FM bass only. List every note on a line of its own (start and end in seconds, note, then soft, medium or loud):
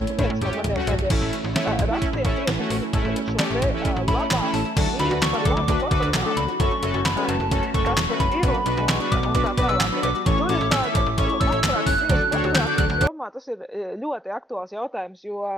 0.19 0.29 A1 loud
0.30 0.41 A2 loud
0.42 0.52 A1 loud
0.64 0.75 A1 medium
0.87 0.98 A1 loud
1.10 1.21 A1 loud
1.22 1.32 A1 medium
1.44 1.55 A1 loud
1.67 1.78 A1 medium
1.79 1.89 A1 loud
2.13 2.24 A1 loud
2.25 2.35 A1 loud
2.47 2.58 A1 loud
2.70 2.81 A1 loud
2.93 3.04 A1 loud
3.05 3.15 A1 medium
3.28 3.38 A1 medium
3.51 3.61 A1 medium
3.62 3.73 A1 loud
3.96 4.07 A1 loud
4.08 4.18 A1 loud
4.31 4.41 A1 medium
4.54 4.64 A1 medium
4.77 4.87 D2 loud
5.00 5.10 D2 loud
5.11 5.21 D2 loud
5.22 5.33 D2 loud
5.45 5.56 D2 loud
5.57 5.67 D2 loud
5.68 5.79 D2 loud
5.91 6.02 D2 loud
6.03 6.13 D2 loud
6.14 6.24 B1 loud
6.37 6.47 C#2 medium
6.60 6.70 F#1 loud
6.83 6.93 F#1 loud
6.94 7.05 F#1 loud
7.06 7.16 F#1 loud
7.29 7.39 F#1 loud
7.40 7.50 F#1 loud
7.52 7.62 F#1 loud
7.74 7.85 F#1 loud
7.86 7.96 F#1 loud
7.97 8.08 E1 medium
8.20 8.31 F#1 medium
8.43 8.54 B1 loud
8.66 8.76 B1 loud
8.77 8.88 B1 loud
8.89 8.99 B1 loud
9.12 9.22 B1 loud
9.23 9.34 B1 loud
9.35 9.45 B1 loud
9.58 9.68 B1 medium
9.69 9.80 B1 loud
9.81 9.91 A1 medium
10.03 10.14 B1 medium
10.26 10.37 A1 loud
10.49 10.60 A1 loud
10.61 10.71 A1 loud
10.72 10.83 A1 loud
10.95 11.06 A1 loud
11.06 11.17 A1 loud
11.18 11.28 A1 loud
11.41 11.51 A1 loud
11.52 11.63 A1 loud
11.64 11.74 F#1 medium
11.86 11.97 G1 medium
12.09 12.20 D2 loud
12.32 12.43 D2 loud
12.44 12.54 D2 loud
12.55 12.66 D2 loud
12.78 12.89 D2 loud
12.90 13.00 D2 loud
13.01 13.07 D2 loud